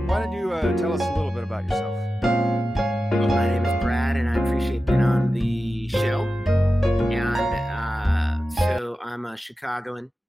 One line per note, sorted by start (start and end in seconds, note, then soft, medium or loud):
0.00 0.13 C6 loud
0.09 0.61 D#2 medium
0.09 0.99 C#5 medium
0.09 1.13 F#5 medium
0.09 0.59 A#5 medium
0.62 1.14 F2 medium
0.62 0.95 F#3 medium
0.62 0.95 A#3 medium
0.62 0.95 C#4 medium
0.62 0.96 F4 medium
1.00 1.70 C#5 medium
1.00 1.66 G#5 loud
1.15 1.67 F#2 medium
1.68 2.20 G#2 medium
1.68 2.20 A#4 medium
1.68 2.20 C#5 medium
1.68 2.25 F#5 medium
2.22 2.74 A#2 medium
2.22 2.55 G#3 medium
2.22 2.55 C4 medium
2.22 2.55 C#4 medium
2.22 2.55 F4 medium
2.22 3.26 G#4 medium
2.22 2.77 C#5 medium
2.22 2.77 F5 loud
2.75 3.27 G#2 medium
2.75 3.30 C#5 medium
2.75 3.30 F5 medium
2.75 3.25 G#5 medium
3.11 3.78 G#3 medium
3.11 3.78 A#3 medium
3.11 3.78 C#4 medium
3.11 3.78 F4 medium
3.28 3.80 F2 medium
3.28 3.65 C#5 medium
3.28 3.63 F5 medium
3.28 3.38 G#5 loud
3.65 4.67 G#4 medium
3.65 4.67 C#5 medium
3.65 4.14 F5 medium
3.81 4.33 D#2 loud
4.34 4.86 C#2 medium
4.34 4.67 G#3 medium
4.34 4.67 C4 medium
4.34 4.67 C#4 medium
4.34 4.67 F4 medium
4.87 5.39 C2 medium
4.87 5.20 G#3 medium
4.87 5.20 C4 medium
4.87 5.20 C#4 medium
4.87 5.20 F4 medium
5.40 5.92 A#1 medium
5.93 6.45 G#1 medium
5.93 6.44 F4 medium
5.93 6.44 G#4 medium
5.93 6.48 C5 medium
6.46 6.98 F#1 medium
6.46 6.84 A#4 medium
6.46 6.83 D#5 medium
6.83 6.98 F4 medium
6.83 7.86 A#4 medium
6.83 7.37 C#5 loud
6.99 7.51 A#1 medium
6.99 7.32 G#3 medium
6.99 7.32 A#3 medium
6.99 7.32 C#4 soft
6.99 7.32 F4 medium
7.35 8.56 C#5 medium
7.35 8.56 F5 medium
7.35 8.62 A#5 loud
7.51 8.03 C#2 medium
8.05 8.57 D#2 medium
8.57 8.78 F2 medium
8.57 8.78 C5 medium
8.57 8.78 D#5 medium
8.57 8.78 G#5 loud